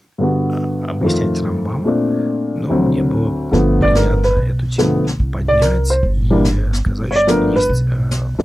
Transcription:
0.18 grand piano G2 D3 B3
0.23 grand piano F#4
1.01 grand piano F2 D#3 A3
1.06 grand piano F4
1.85 grand piano A#2 A3 C4 D4
2.70 grand piano D2 D3 F#3 C4
3.51 upright bass G1, grand piano D3 F3 A3 B3, brush sweep, kick, snare
3.81 grand piano D5, kick
3.95 grand piano A#4, snare, hi-hat pedal
4.23 grand piano B4, snare
4.37 upright bass B1, brush sweep, kick
4.78 grand piano D3 F3 A3 B3, snare, hi-hat pedal
5.06 snare
5.20 upright bass C2, brush sweep, kick
5.48 grand piano D5
5.61 grand piano A#4, snare, hi-hat pedal
5.90 grand piano C5
6.03 upright bass G1, brush sweep, kick
6.31 grand piano E3 G3 A#3 D4
6.44 snare, hi-hat pedal
6.73 snare
6.86 upright bass G1, brush sweep, kick
7.11 grand piano C#5
7.16 grand piano D5
7.27 grand piano F3 A3 B3 D4 A#4, snare, hi-hat pedal
7.56 grand piano B4, snare
7.69 upright bass B1, brush sweep, kick
8.11 snare, hi-hat pedal
8.39 grand piano F3 A3, muted upright bass stroke, snare

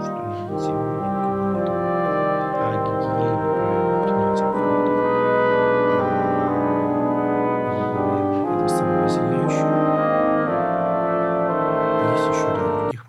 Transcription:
Already playing: bass trombone D#2, trombone A#2, french horn G3, trumpet D#4
0.00 cornet F4
0.49 bass trombone C2, french horn D#3, trumpet C4, cornet G4
1.01 french horn G3
1.54 french horn F3, cornet D5
2.06 french horn D#3
2.54 french horn D#3, trombone C4, cornet C5
3.05 cornet A#4
3.53 french horn F3, trombone D#4
4.04 french horn G3
4.52 bass trombone B1, french horn G#3, trombone D4, trumpet D4, cornet B4
5.02 trombone D#4, trumpet D#4
5.50 trombone D4, trumpet D4
5.99 trumpet C4, trombone D4, cornet G4
6.48 french horn G#3, trumpet B3, cornet G#4
6.98 trumpet B3
7.47 trombone D#4
7.95 trombone D4, cornet G4
8.44 bass trombone G#1, french horn F3, trumpet C4, trombone F4, cornet G#4
8.95 trombone D#4
9.46 french horn D#3, trumpet C4, trombone D4, cornet D#5
9.96 trumpet A#3, trombone C4
10.47 bass trombone A1, french horn F3, trumpet A3, trombone F4, cornet D5
10.97 french horn F3
11.49 french horn D#3, trombone D#4, cornet C5
12.55 bass trombone A#1, french horn D3, trombone D4, trumpet D4, cornet A#4

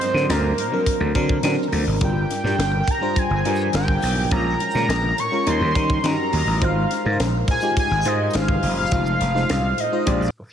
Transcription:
Already playing: fm electric piano F#3 C4 D4 A#4, analog synth lead C5
0.01 snare, closed hi-hat
0.14 slap bass D3, fm electric piano F#3 C4 D4 A#4, snare
0.29 slap bass D2, analog synth lead A#4, snare, closed hi-hat
0.58 closed hi-hat
0.72 fm electric piano F#3 C4 D4 A#4
0.86 kick, closed hi-hat
1.00 slap bass D2
1.15 slap bass D3, fm electric piano F#3 C4 D4 A#4, kick, closed hi-hat
1.29 kick
1.43 slap bass D3, fm electric piano F#3 C4 D4 A#4, snare, closed hi-hat
1.72 slap bass D2, open hi-hat
1.87 slap bass G#1
2.01 slap bass G1, fm electric piano G3 D4 F4 A#4, analog synth lead G5, kick, closed hi-hat
2.31 snare, closed hi-hat
2.44 slap bass G2, fm electric piano G3 D4 F4 A#4, snare
2.58 slap bass G1, snare, closed hi-hat
2.88 analog synth lead A#5, kick, closed hi-hat
3.01 fm electric piano G3 D4 F4 C5
3.16 analog synth lead G#5, kick, closed hi-hat
3.30 slap bass G1
3.45 slap bass G2, fm electric piano G3 D4 F4 A#4, closed hi-hat
3.73 slap bass G1, fm electric piano G3 D4 F4 A#4, analog synth lead G5, snare, closed hi-hat
3.88 kick
4.02 slap bass B1, open hi-hat
4.31 slap bass A#1, fm electric piano G#3 C#4 F4 A#4, analog synth lead A#5, kick, closed hi-hat
4.60 closed hi-hat
4.74 slap bass A#2, fm electric piano G#3 C#4 F4 A#4, snare
4.88 slap bass A#1, snare, closed hi-hat
5.18 analog synth lead C#6, closed hi-hat
5.32 fm electric piano G#3 C#4 F4 A#4
5.46 slap bass D#2, fm electric piano G3 C#4 D#4 A#4, analog synth lead C6, closed hi-hat
5.61 slap bass D#2
5.75 slap bass D#3, fm electric piano G3 C#4 D#4 A#4, kick, closed hi-hat
5.90 kick
6.04 slap bass D#3, fm electric piano G3 C#4 D#4 F#4, analog synth lead A#5, snare, closed hi-hat
6.12 fm electric piano G4
6.33 slap bass D#2, open hi-hat
6.47 slap bass A1
6.61 slap bass G#1, fm electric piano G#3 D#4 F4 C5, analog synth lead F5, kick, closed hi-hat
6.91 snare, closed hi-hat
7.05 slap bass G#2, fm electric piano G#3 D#4 F4 A#4
7.12 fm electric piano C5
7.19 slap bass A#1, snare, closed hi-hat
7.48 analog synth lead G#5, kick, closed hi-hat
7.62 fm electric piano G#3 D#4 F4 G4
7.77 analog synth lead G#5, kick, closed hi-hat
7.91 slap bass G#1
8.05 slap bass G#2, fm electric piano G#3 D#4 F4 C5, analog synth lead D#5, closed hi-hat
8.33 slap bass G#1, fm electric piano G#3 D#4 F4 C5, analog synth lead F5, snare, closed hi-hat
8.48 kick
8.63 slap bass F#1, open hi-hat
8.79 analog synth lead F5
8.91 slap bass F1, fm electric piano G#3 D#4 F4 C5, analog synth lead F5, kick, closed hi-hat
9.21 slap bass F1, snare, closed hi-hat
9.34 fm electric piano G#3 D#4 F4 C5, snare
9.50 slap bass C2, snare, closed hi-hat
9.78 analog synth lead D#5, closed hi-hat
9.92 fm electric piano G#3 D#4 F4 C5
10.06 slap bass A#1, fm electric piano G#3 D4 G4 C5, analog synth lead D5, kick, closed hi-hat
10.21 slap bass A#1

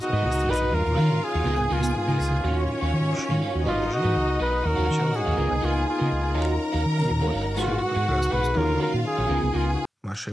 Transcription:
Already playing: french horn section D#3 G#3 B3 F#4, string section D#4 D#5
0.00 flugelhorn F#4, muted clean electric guitar stroke
0.13 fingered electric bass G#2, clean electric guitar F#4 B4 D#5
0.25 fingered electric bass C#2, muted clean electric guitar stroke
0.37 muted clean electric guitar stroke
0.48 fingered electric bass B1, clean electric guitar F#4 B4 D#5, flugelhorn B4
0.61 muted clean electric guitar stroke
0.72 fingered electric bass D#2, french horn section D#3 F#3 C#4 F4, string section F4 F5, flugelhorn A#4, muted clean electric guitar stroke
0.85 fingered electric bass D#2, muted clean electric guitar stroke
0.96 fingered electric bass D#3, clean electric guitar F#4 C#5 F5
1.09 muted clean electric guitar stroke
1.21 flugelhorn G#4, muted clean electric guitar stroke
1.34 fingered electric bass D#2, clean electric guitar F#4 C#5 F5
1.45 fingered electric bass C#2, french horn section A#3 B3 F4, clean electric guitar B3 F4 A#4, string section G#4 G#5
1.58 fingered electric bass C2, muted clean electric guitar stroke
1.70 fingered electric bass C#2, clean electric guitar B3 F4 A#4, flugelhorn F4
1.83 muted clean electric guitar stroke
1.94 flugelhorn F4, muted clean electric guitar stroke
2.08 fingered electric bass C#3, clean electric guitar B3 F4 A#4
2.19 fingered electric bass C#2, muted clean electric guitar stroke
2.32 muted clean electric guitar stroke
2.43 fingered electric bass D#2, french horn section F#3 C#4, string section C#4 C#5, clean electric guitar F#4 C#5 F5
2.57 muted clean electric guitar stroke
2.69 muted clean electric guitar stroke
2.81 fingered electric bass D#2, clean electric guitar F#4 C#5 F5
2.93 fingered electric bass D#3, muted clean electric guitar stroke
3.06 muted clean electric guitar stroke
3.18 muted clean electric guitar stroke, muted fingered electric bass stroke
3.30 fingered electric bass D#3, clean electric guitar F#4 C#5 F5
3.41 clean electric guitar F#4 C#5 F5
3.55 fingered electric bass D#2, muted clean electric guitar stroke
3.66 fingered electric bass G#1, french horn section G#3 B3 F#4, string section D#4 D#5, flugelhorn F4, clean electric guitar F#4 B4 D#5
3.79 muted clean electric guitar stroke
3.90 flugelhorn F#4, muted clean electric guitar stroke
4.03 fingered electric bass G#2, clean electric guitar F#4 B4 D#5
4.15 fingered electric bass C#2, muted clean electric guitar stroke
4.28 muted clean electric guitar stroke
4.39 fingered electric bass B1, clean electric guitar F#4 B4 D#5, flugelhorn B4
4.52 muted clean electric guitar stroke
4.64 fingered electric bass D#2, french horn section D#3 F#3 C#4 D#4, string section F#4 F#5, flugelhorn A#4, muted clean electric guitar stroke
4.77 fingered electric bass D#2, clean electric guitar F#4 C#5 F5
4.88 fingered electric bass D#3, muted clean electric guitar stroke
5.01 muted clean electric guitar stroke
5.12 flugelhorn G#4, muted clean electric guitar stroke
5.25 fingered electric bass D#2, clean electric guitar F#4 C#5 F5
5.36 fingered electric bass C#2, french horn section A#3 B3, clean electric guitar B3 F4 A#4, string section G#4 G#5
5.50 fingered electric bass C2, muted clean electric guitar stroke
5.61 fingered electric bass C#2, clean electric guitar B3 F4 A#4, flugelhorn F4
5.74 muted clean electric guitar stroke
5.86 muted clean electric guitar stroke
5.90 flugelhorn F4
5.98 fingered electric bass C#3, clean electric guitar B3 F4 A#4
6.10 fingered electric bass C#2, muted clean electric guitar stroke
6.23 muted clean electric guitar stroke
6.34 fingered electric bass D#2, french horn section D#3 F#3 C#4, clean electric guitar F#4 C#5 F5, string section A#4 A#5
6.47 muted clean electric guitar stroke
6.59 muted clean electric guitar stroke
6.72 fingered electric bass D#2, clean electric guitar F#4 C#5 F5
6.83 fingered electric bass D#3, muted clean electric guitar stroke
6.97 muted clean electric guitar stroke
7.09 fingered electric bass D#2, muted clean electric guitar stroke
7.21 clean electric guitar F#4 C#5 F5
7.32 fingered electric bass G1, clean electric guitar F#4 C#5 F5
7.46 muted clean electric guitar stroke
7.57 fingered electric bass G#1, tine electric piano G#3 D#4 F#4 A#4 B4, french horn section G#3 B3 F#4, flugelhorn F4, string section F#4 F#5, clean electric guitar G#4 B4 F#5
7.70 muted clean electric guitar stroke
7.82 flugelhorn F#4, muted clean electric guitar stroke
7.94 fingered electric bass G#2, clean electric guitar G#4 B4 F#5
8.06 fingered electric bass C#2, muted clean electric guitar stroke
8.19 muted clean electric guitar stroke
8.30 fingered electric bass B1, clean electric guitar G#4 B4 F#5, flugelhorn B4
8.44 muted clean electric guitar stroke
8.55 fingered electric bass D#2, tine electric piano D#3 D#4 F4 F#4 C#5, french horn section F#3 C#4 F5, string section F4 F5, flugelhorn A#4
8.68 muted clean electric guitar stroke
8.80 clean electric guitar F#4 C#5 F5, flugelhorn A#4
8.93 fingered electric bass A#2, muted clean electric guitar stroke
9.04 flugelhorn G#4, muted clean electric guitar stroke
9.17 fingered electric bass A#1, clean electric guitar F#4 C#5 F5
9.28 fingered electric bass C#2, tine electric piano C#3 C#4 D#4 F4 A#4 B4, french horn section G#3 B3 F4, clean electric guitar B3 F4 A#4, string section G#4 G#5
9.42 fingered electric bass C2, muted clean electric guitar stroke
9.53 fingered electric bass C#2, clean electric guitar B3 F4 A#4, flugelhorn F4
9.66 muted clean electric guitar stroke
9.74 flugelhorn F#4
9.78 flugelhorn F4, muted clean electric guitar stroke

